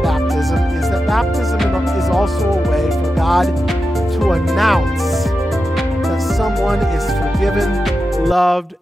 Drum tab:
SH |xxxxxxxxxxxxxxxx|xxxxxxxxxxxxxxxx|xxxxxxxxxxxxxxxx|xxxxxxxxxxxxxxxx|
CP |------------x---|------------x---|------------x---|------------x---|
T2 |o--o--o--o--o--o|--o--o--o--o--o-|-o--o--o--o--o--|o--o--o--o--o--o|
BD |o---o---o---o---|o---o---o---o---|o---o---o---o---|o---o---o---o---|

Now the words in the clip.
baptism is that baptism is also a way for God to announce that someone is forgiven, loved,